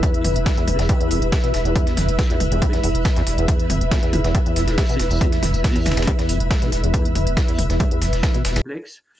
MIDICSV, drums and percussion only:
0, 0, Header, 1, 2, 480
1, 0, Start_track
1, 0, Tempo, 431655
1, 33, Time_signature, 4, 2, 24, 8
1, 9582, End_track
2, 0, Start_track
2, 0, Title_t, "Drums"
2, 32, Note_on_c, 9, 36, 123
2, 33, Note_on_c, 9, 42, 95
2, 34, Note_off_c, 9, 42, 0
2, 34, Note_on_c, 9, 42, 86
2, 144, Note_off_c, 9, 36, 0
2, 145, Note_off_c, 9, 42, 0
2, 158, Note_on_c, 9, 42, 55
2, 269, Note_off_c, 9, 42, 0
2, 272, Note_on_c, 9, 46, 113
2, 272, Note_on_c, 9, 47, 93
2, 274, Note_on_c, 9, 42, 67
2, 384, Note_off_c, 9, 46, 0
2, 384, Note_off_c, 9, 47, 0
2, 385, Note_off_c, 9, 42, 0
2, 399, Note_on_c, 9, 42, 53
2, 510, Note_off_c, 9, 42, 0
2, 512, Note_on_c, 9, 36, 127
2, 512, Note_on_c, 9, 42, 94
2, 514, Note_off_c, 9, 42, 0
2, 514, Note_on_c, 9, 38, 115
2, 514, Note_on_c, 9, 42, 88
2, 623, Note_off_c, 9, 36, 0
2, 625, Note_off_c, 9, 38, 0
2, 625, Note_off_c, 9, 42, 0
2, 639, Note_on_c, 9, 42, 54
2, 750, Note_off_c, 9, 42, 0
2, 752, Note_on_c, 9, 46, 94
2, 752, Note_on_c, 9, 47, 92
2, 754, Note_on_c, 9, 42, 65
2, 863, Note_off_c, 9, 46, 0
2, 863, Note_off_c, 9, 47, 0
2, 865, Note_off_c, 9, 42, 0
2, 878, Note_on_c, 9, 42, 54
2, 880, Note_on_c, 9, 38, 56
2, 989, Note_off_c, 9, 42, 0
2, 990, Note_on_c, 9, 42, 96
2, 991, Note_off_c, 9, 38, 0
2, 992, Note_on_c, 9, 36, 126
2, 994, Note_off_c, 9, 42, 0
2, 994, Note_on_c, 9, 42, 84
2, 1103, Note_off_c, 9, 36, 0
2, 1105, Note_off_c, 9, 42, 0
2, 1118, Note_on_c, 9, 42, 54
2, 1230, Note_off_c, 9, 42, 0
2, 1232, Note_on_c, 9, 46, 109
2, 1234, Note_on_c, 9, 42, 63
2, 1343, Note_off_c, 9, 46, 0
2, 1345, Note_off_c, 9, 42, 0
2, 1357, Note_on_c, 9, 42, 51
2, 1468, Note_off_c, 9, 42, 0
2, 1471, Note_on_c, 9, 42, 92
2, 1472, Note_on_c, 9, 36, 127
2, 1474, Note_off_c, 9, 42, 0
2, 1474, Note_on_c, 9, 38, 121
2, 1474, Note_on_c, 9, 42, 91
2, 1583, Note_off_c, 9, 36, 0
2, 1585, Note_off_c, 9, 38, 0
2, 1585, Note_off_c, 9, 42, 0
2, 1598, Note_on_c, 9, 42, 54
2, 1709, Note_off_c, 9, 42, 0
2, 1711, Note_on_c, 9, 46, 95
2, 1713, Note_on_c, 9, 38, 56
2, 1713, Note_on_c, 9, 42, 71
2, 1822, Note_off_c, 9, 46, 0
2, 1825, Note_off_c, 9, 38, 0
2, 1825, Note_off_c, 9, 42, 0
2, 1838, Note_on_c, 9, 42, 50
2, 1949, Note_off_c, 9, 42, 0
2, 1952, Note_on_c, 9, 36, 127
2, 1952, Note_on_c, 9, 42, 91
2, 1953, Note_off_c, 9, 42, 0
2, 1953, Note_on_c, 9, 42, 92
2, 2063, Note_off_c, 9, 36, 0
2, 2064, Note_off_c, 9, 42, 0
2, 2079, Note_on_c, 9, 38, 49
2, 2079, Note_on_c, 9, 42, 49
2, 2190, Note_off_c, 9, 38, 0
2, 2190, Note_off_c, 9, 42, 0
2, 2192, Note_on_c, 9, 38, 55
2, 2192, Note_on_c, 9, 42, 69
2, 2193, Note_on_c, 9, 46, 110
2, 2193, Note_on_c, 9, 47, 100
2, 2304, Note_off_c, 9, 38, 0
2, 2304, Note_off_c, 9, 42, 0
2, 2304, Note_off_c, 9, 46, 0
2, 2304, Note_off_c, 9, 47, 0
2, 2319, Note_on_c, 9, 42, 50
2, 2430, Note_off_c, 9, 42, 0
2, 2431, Note_on_c, 9, 42, 87
2, 2432, Note_off_c, 9, 42, 0
2, 2432, Note_on_c, 9, 36, 127
2, 2432, Note_on_c, 9, 38, 114
2, 2432, Note_on_c, 9, 42, 91
2, 2543, Note_off_c, 9, 36, 0
2, 2543, Note_off_c, 9, 38, 0
2, 2543, Note_off_c, 9, 42, 0
2, 2558, Note_on_c, 9, 42, 53
2, 2670, Note_off_c, 9, 42, 0
2, 2672, Note_on_c, 9, 42, 65
2, 2672, Note_on_c, 9, 46, 91
2, 2672, Note_on_c, 9, 47, 98
2, 2783, Note_off_c, 9, 42, 0
2, 2783, Note_off_c, 9, 46, 0
2, 2783, Note_off_c, 9, 47, 0
2, 2799, Note_on_c, 9, 42, 53
2, 2910, Note_off_c, 9, 42, 0
2, 2912, Note_on_c, 9, 36, 117
2, 2912, Note_on_c, 9, 42, 88
2, 2913, Note_off_c, 9, 42, 0
2, 2913, Note_on_c, 9, 42, 89
2, 3023, Note_off_c, 9, 36, 0
2, 3024, Note_off_c, 9, 42, 0
2, 3038, Note_on_c, 9, 38, 54
2, 3038, Note_on_c, 9, 42, 51
2, 3149, Note_off_c, 9, 38, 0
2, 3149, Note_off_c, 9, 42, 0
2, 3152, Note_on_c, 9, 42, 67
2, 3153, Note_on_c, 9, 46, 108
2, 3263, Note_off_c, 9, 42, 0
2, 3264, Note_off_c, 9, 46, 0
2, 3279, Note_on_c, 9, 42, 53
2, 3390, Note_off_c, 9, 42, 0
2, 3392, Note_on_c, 9, 36, 124
2, 3392, Note_on_c, 9, 38, 117
2, 3392, Note_on_c, 9, 42, 93
2, 3503, Note_off_c, 9, 36, 0
2, 3504, Note_off_c, 9, 38, 0
2, 3504, Note_off_c, 9, 42, 0
2, 3519, Note_on_c, 9, 38, 40
2, 3519, Note_on_c, 9, 42, 51
2, 3630, Note_off_c, 9, 38, 0
2, 3630, Note_off_c, 9, 42, 0
2, 3633, Note_on_c, 9, 38, 43
2, 3633, Note_on_c, 9, 42, 69
2, 3633, Note_on_c, 9, 46, 96
2, 3744, Note_off_c, 9, 38, 0
2, 3744, Note_off_c, 9, 42, 0
2, 3744, Note_off_c, 9, 46, 0
2, 3759, Note_on_c, 9, 42, 51
2, 3871, Note_off_c, 9, 42, 0
2, 3873, Note_on_c, 9, 36, 120
2, 3873, Note_on_c, 9, 42, 88
2, 3984, Note_off_c, 9, 36, 0
2, 3984, Note_off_c, 9, 42, 0
2, 3998, Note_on_c, 9, 42, 51
2, 4109, Note_off_c, 9, 42, 0
2, 4113, Note_on_c, 9, 42, 68
2, 4113, Note_on_c, 9, 46, 105
2, 4113, Note_on_c, 9, 47, 100
2, 4224, Note_off_c, 9, 42, 0
2, 4224, Note_off_c, 9, 46, 0
2, 4224, Note_off_c, 9, 47, 0
2, 4240, Note_on_c, 9, 42, 47
2, 4351, Note_off_c, 9, 42, 0
2, 4353, Note_on_c, 9, 36, 121
2, 4353, Note_on_c, 9, 42, 86
2, 4354, Note_off_c, 9, 42, 0
2, 4354, Note_on_c, 9, 38, 115
2, 4354, Note_on_c, 9, 42, 88
2, 4464, Note_off_c, 9, 36, 0
2, 4465, Note_off_c, 9, 38, 0
2, 4465, Note_off_c, 9, 42, 0
2, 4479, Note_on_c, 9, 42, 50
2, 4590, Note_off_c, 9, 42, 0
2, 4593, Note_on_c, 9, 46, 94
2, 4593, Note_on_c, 9, 47, 92
2, 4594, Note_on_c, 9, 42, 65
2, 4704, Note_off_c, 9, 46, 0
2, 4704, Note_off_c, 9, 47, 0
2, 4706, Note_off_c, 9, 42, 0
2, 4719, Note_on_c, 9, 42, 50
2, 4720, Note_on_c, 9, 38, 54
2, 4830, Note_off_c, 9, 42, 0
2, 4832, Note_off_c, 9, 38, 0
2, 4833, Note_on_c, 9, 36, 119
2, 4833, Note_on_c, 9, 42, 85
2, 4834, Note_off_c, 9, 42, 0
2, 4834, Note_on_c, 9, 42, 84
2, 4945, Note_off_c, 9, 36, 0
2, 4945, Note_off_c, 9, 42, 0
2, 4960, Note_on_c, 9, 42, 49
2, 5072, Note_off_c, 9, 42, 0
2, 5073, Note_on_c, 9, 46, 108
2, 5075, Note_on_c, 9, 38, 55
2, 5075, Note_on_c, 9, 42, 70
2, 5184, Note_off_c, 9, 46, 0
2, 5186, Note_off_c, 9, 38, 0
2, 5186, Note_off_c, 9, 42, 0
2, 5200, Note_on_c, 9, 38, 53
2, 5200, Note_on_c, 9, 42, 51
2, 5311, Note_off_c, 9, 42, 0
2, 5312, Note_off_c, 9, 38, 0
2, 5313, Note_on_c, 9, 42, 86
2, 5314, Note_off_c, 9, 42, 0
2, 5314, Note_on_c, 9, 36, 121
2, 5314, Note_on_c, 9, 38, 116
2, 5314, Note_on_c, 9, 42, 86
2, 5425, Note_off_c, 9, 36, 0
2, 5425, Note_off_c, 9, 38, 0
2, 5425, Note_off_c, 9, 42, 0
2, 5440, Note_on_c, 9, 42, 53
2, 5551, Note_off_c, 9, 42, 0
2, 5554, Note_on_c, 9, 46, 96
2, 5555, Note_on_c, 9, 38, 58
2, 5555, Note_on_c, 9, 42, 67
2, 5665, Note_off_c, 9, 46, 0
2, 5666, Note_off_c, 9, 38, 0
2, 5666, Note_off_c, 9, 42, 0
2, 5681, Note_on_c, 9, 42, 48
2, 5792, Note_off_c, 9, 42, 0
2, 5794, Note_on_c, 9, 36, 111
2, 5794, Note_on_c, 9, 42, 92
2, 5795, Note_off_c, 9, 42, 0
2, 5795, Note_on_c, 9, 42, 86
2, 5905, Note_off_c, 9, 36, 0
2, 5906, Note_off_c, 9, 42, 0
2, 5921, Note_on_c, 9, 38, 51
2, 5921, Note_on_c, 9, 42, 51
2, 6032, Note_off_c, 9, 38, 0
2, 6032, Note_off_c, 9, 42, 0
2, 6035, Note_on_c, 9, 38, 57
2, 6035, Note_on_c, 9, 42, 66
2, 6035, Note_on_c, 9, 46, 105
2, 6035, Note_on_c, 9, 47, 94
2, 6146, Note_off_c, 9, 38, 0
2, 6146, Note_off_c, 9, 42, 0
2, 6146, Note_off_c, 9, 46, 0
2, 6146, Note_off_c, 9, 47, 0
2, 6161, Note_on_c, 9, 42, 50
2, 6272, Note_off_c, 9, 42, 0
2, 6274, Note_on_c, 9, 36, 115
2, 6274, Note_on_c, 9, 42, 88
2, 6275, Note_off_c, 9, 42, 0
2, 6275, Note_on_c, 9, 38, 111
2, 6275, Note_on_c, 9, 42, 88
2, 6386, Note_off_c, 9, 36, 0
2, 6387, Note_off_c, 9, 38, 0
2, 6387, Note_off_c, 9, 42, 0
2, 6401, Note_on_c, 9, 42, 48
2, 6512, Note_off_c, 9, 42, 0
2, 6514, Note_on_c, 9, 46, 92
2, 6514, Note_on_c, 9, 47, 96
2, 6516, Note_on_c, 9, 38, 85
2, 6516, Note_on_c, 9, 42, 66
2, 6579, Note_off_c, 9, 38, 0
2, 6579, Note_off_c, 9, 42, 0
2, 6579, Note_on_c, 9, 38, 89
2, 6579, Note_on_c, 9, 42, 64
2, 6626, Note_off_c, 9, 46, 0
2, 6626, Note_off_c, 9, 47, 0
2, 6641, Note_off_c, 9, 42, 0
2, 6641, Note_on_c, 9, 42, 51
2, 6642, Note_off_c, 9, 38, 0
2, 6642, Note_off_c, 9, 42, 0
2, 6642, Note_on_c, 9, 38, 88
2, 6642, Note_on_c, 9, 42, 67
2, 6699, Note_off_c, 9, 38, 0
2, 6699, Note_off_c, 9, 42, 0
2, 6699, Note_on_c, 9, 38, 86
2, 6699, Note_on_c, 9, 42, 67
2, 6754, Note_on_c, 9, 36, 113
2, 6755, Note_off_c, 9, 42, 0
2, 6755, Note_on_c, 9, 42, 89
2, 6756, Note_off_c, 9, 42, 0
2, 6756, Note_on_c, 9, 42, 84
2, 6810, Note_off_c, 9, 38, 0
2, 6866, Note_off_c, 9, 36, 0
2, 6867, Note_off_c, 9, 42, 0
2, 6881, Note_on_c, 9, 42, 51
2, 6882, Note_on_c, 9, 38, 51
2, 6992, Note_off_c, 9, 42, 0
2, 6993, Note_off_c, 9, 38, 0
2, 6995, Note_on_c, 9, 46, 106
2, 6996, Note_on_c, 9, 42, 70
2, 7106, Note_off_c, 9, 46, 0
2, 7107, Note_off_c, 9, 42, 0
2, 7120, Note_on_c, 9, 42, 48
2, 7232, Note_off_c, 9, 42, 0
2, 7234, Note_on_c, 9, 36, 117
2, 7235, Note_on_c, 9, 42, 87
2, 7236, Note_off_c, 9, 42, 0
2, 7236, Note_on_c, 9, 38, 125
2, 7236, Note_on_c, 9, 42, 89
2, 7346, Note_off_c, 9, 36, 0
2, 7347, Note_off_c, 9, 38, 0
2, 7347, Note_off_c, 9, 42, 0
2, 7362, Note_on_c, 9, 38, 39
2, 7362, Note_on_c, 9, 42, 50
2, 7473, Note_off_c, 9, 38, 0
2, 7473, Note_off_c, 9, 42, 0
2, 7476, Note_on_c, 9, 38, 42
2, 7476, Note_on_c, 9, 42, 69
2, 7476, Note_on_c, 9, 46, 94
2, 7587, Note_off_c, 9, 38, 0
2, 7587, Note_off_c, 9, 42, 0
2, 7587, Note_off_c, 9, 46, 0
2, 7602, Note_on_c, 9, 42, 48
2, 7713, Note_off_c, 9, 42, 0
2, 7714, Note_on_c, 9, 36, 115
2, 7715, Note_on_c, 9, 42, 87
2, 7716, Note_off_c, 9, 42, 0
2, 7716, Note_on_c, 9, 42, 87
2, 7825, Note_off_c, 9, 36, 0
2, 7828, Note_off_c, 9, 42, 0
2, 7843, Note_on_c, 9, 42, 51
2, 7954, Note_off_c, 9, 42, 0
2, 7955, Note_on_c, 9, 42, 68
2, 7956, Note_on_c, 9, 46, 98
2, 7956, Note_on_c, 9, 47, 85
2, 8067, Note_off_c, 9, 42, 0
2, 8067, Note_off_c, 9, 46, 0
2, 8067, Note_off_c, 9, 47, 0
2, 8082, Note_on_c, 9, 42, 53
2, 8193, Note_off_c, 9, 42, 0
2, 8194, Note_on_c, 9, 36, 124
2, 8195, Note_on_c, 9, 38, 115
2, 8195, Note_on_c, 9, 42, 91
2, 8305, Note_off_c, 9, 36, 0
2, 8306, Note_off_c, 9, 38, 0
2, 8307, Note_off_c, 9, 42, 0
2, 8322, Note_on_c, 9, 42, 52
2, 8433, Note_off_c, 9, 42, 0
2, 8435, Note_on_c, 9, 46, 87
2, 8435, Note_on_c, 9, 47, 87
2, 8436, Note_on_c, 9, 42, 64
2, 8546, Note_off_c, 9, 46, 0
2, 8546, Note_off_c, 9, 47, 0
2, 8547, Note_off_c, 9, 42, 0
2, 8561, Note_on_c, 9, 38, 57
2, 8562, Note_on_c, 9, 42, 54
2, 8672, Note_off_c, 9, 38, 0
2, 8673, Note_off_c, 9, 42, 0
2, 8674, Note_on_c, 9, 36, 115
2, 8674, Note_on_c, 9, 42, 90
2, 8675, Note_off_c, 9, 42, 0
2, 8675, Note_on_c, 9, 42, 86
2, 8785, Note_off_c, 9, 36, 0
2, 8786, Note_off_c, 9, 42, 0
2, 8799, Note_on_c, 9, 42, 50
2, 8910, Note_off_c, 9, 42, 0
2, 8914, Note_on_c, 9, 38, 54
2, 8914, Note_on_c, 9, 42, 72
2, 8914, Note_on_c, 9, 46, 101
2, 9025, Note_off_c, 9, 46, 0
2, 9026, Note_off_c, 9, 38, 0
2, 9026, Note_off_c, 9, 42, 0
2, 9039, Note_on_c, 9, 42, 51
2, 9041, Note_on_c, 9, 38, 52
2, 9151, Note_off_c, 9, 42, 0
2, 9152, Note_off_c, 9, 38, 0
2, 9153, Note_on_c, 9, 36, 111
2, 9153, Note_on_c, 9, 42, 86
2, 9154, Note_off_c, 9, 42, 0
2, 9154, Note_on_c, 9, 38, 116
2, 9154, Note_on_c, 9, 42, 91
2, 9264, Note_off_c, 9, 36, 0
2, 9266, Note_off_c, 9, 38, 0
2, 9266, Note_off_c, 9, 42, 0
2, 9279, Note_on_c, 9, 42, 48
2, 9390, Note_off_c, 9, 42, 0
2, 9393, Note_on_c, 9, 46, 87
2, 9395, Note_on_c, 9, 38, 103
2, 9395, Note_on_c, 9, 42, 77
2, 9504, Note_off_c, 9, 46, 0
2, 9506, Note_off_c, 9, 38, 0
2, 9506, Note_off_c, 9, 42, 0
2, 9518, Note_on_c, 9, 42, 50
2, 9521, Note_off_c, 9, 42, 0
2, 9521, Note_on_c, 9, 38, 104
2, 9521, Note_on_c, 9, 42, 78
2, 9582, Note_off_c, 9, 38, 0
2, 9582, Note_off_c, 9, 42, 0
2, 9582, End_track
0, 0, End_of_file